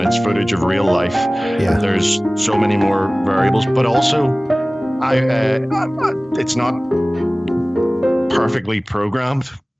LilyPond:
\new Staff \with { instrumentName = "Felt piano" } { \time 3/4 \key f \minor \tempo 4 = 106 << { f''4. ees''8 g''4 | f''4. aes''8 aes''4 | g''4 f''4 ees''4 | c''2 r4 |
aes'4. bes'8 c''4 | } \\ { bes,8 f'8 des'8 f'8 des'8 bes8 | aes,8 f'8 ees'8 f'8 ees'8 c'8 | c8 g'8 ees'8 g'8 ees'8 c'8 | c8 g'8 ees'8 g'8 ees'8 c'8 |
f,8 <aes f'>8 <c' f'>8 <aes f'>8 <c' f'>8 <aes f'>8 | } >> }